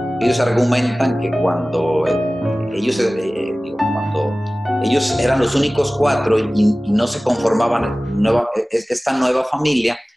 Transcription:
Already playing: C#2 G#2 F3 C#4 G#4 F#5 G#5
0.22 A#2 F5
0.61 A#3
0.99 F3 C#4 G#4
1.33 F3 C#4 G#4 D#5
1.72 F3
2.06 F3 C#4 G#4 D#5
2.42 A2 C#5
2.89 G3
3.36 C#4 G4
3.79 G#2 A5
4.25 G#3
4.65 C4 F#4 F#5
5.10 C#2 F5
5.57 G#2
5.99 G#3 C#4 F4
6.43 G#3 C#4 F4
6.89 G#3
7.35 G#3 C#4 F4 A#4
7.79 C#2 G#4
8.26 G#2

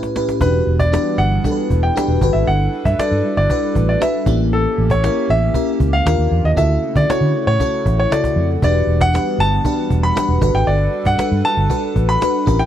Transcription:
Already playing: A2 C#4 E4 G4 B4
0.03 cajon slap
0.15 A2 C#4 E4 G4 B4, cajon slap
0.29 cajon slap
0.40 E1 E3 G3 B3 D4 E4 F#4 G4 B4, cajon bass
0.67 E1, cajon slap
0.79 D5, cajon bass
0.92 D4 F#4 G4 B4, cajon slap
1.18 G1 F#5
1.44 D4 F#4 G4 A4, cajon bass
1.51 B4
1.58 cajon slap
1.70 E1, cajon bass
1.83 G5
1.96 D4 F#4 G4 B4, cajon slap
2.08 E1
2.21 G1 G3 D4 F#4 A4 B4, cajon bass
2.33 G#1 E5
2.47 G1 F#5, cajon slap
2.60 cajon slap
2.73 cajon slap
2.85 G2 E5, cajon bass
2.98 D4 F#4 A4 B4 D5, muted fingered electric bass stroke, cajon slap
3.11 G2
3.37 G1 D5, cajon slap
3.50 D4 F#4 A4 B4, cajon bass
3.75 A1, cajon bass
3.89 D5
4.00 D4 F#4 A4 B4 E5, cajon slap
4.25 A1 A#3 C#4 E4 G4, cajon bass
4.51 A4, cajon slap
4.77 A1, cajon slap
4.90 C#5, cajon bass
5.03 C#4 E4 G4 A#4, cajon slap
5.30 A1 E5
5.41 cajon slap
5.54 C#4 E4 G4 A#4, cajon bass
5.80 C#2, cajon bass
5.93 F5
6.06 D#2 D#3 A#3 D4 F4 G4 A#4, cajon slap
6.18 D#2
6.31 E2
6.44 D#2 D#5
6.56 D2 C#3 A3 C#4 E4 F#4 A4 E5 F#5, cajon bass
6.83 cajon slap
6.96 D3 D5, cajon bass
7.09 C#4 E4 F#4 A4 C#5, muted fingered electric bass stroke, cajon slap
7.21 D3
7.47 A2 C#5
7.60 C#4 E4 F#4 A4, cajon bass
7.86 A1, cajon bass
7.99 C#5
8.10 C#3 E4 F#4 A4 D5, cajon slap
8.24 cajon bass, cajon slap
8.36 F2
8.50 cajon slap
8.62 E1 E3 G3 B3 D4 F#4 G4 B4 D5, cajon bass
8.87 E1, cajon slap
9.00 F#5, cajon bass
9.13 D4 F#4 G4 B4, cajon slap
9.38 G1 A5
9.65 D4 F#4 G4 B4, cajon bass
9.90 E1, cajon bass
10.03 B5
10.15 D4 F#4 G4 B4, cajon slap
10.28 E1
10.41 G1 G3 D4 F#4 A4 B4, cajon bass
10.54 G#1 G5
10.67 G1 D5, cajon slap
10.93 cajon slap
11.05 G2 F#5, cajon bass
11.18 D4 F#4 A4 B4, muted fingered electric bass stroke, cajon slap
11.32 G2
11.45 A5
11.57 G1, cajon slap
11.70 D4 F#4 A4 B4, cajon bass
11.96 A1, cajon bass
12.09 B5
12.21 D4 F#4 A4 B4, cajon slap
12.46 A1 C#3 A3 C#4 E4 G4 A#4, cajon bass
12.59 G5

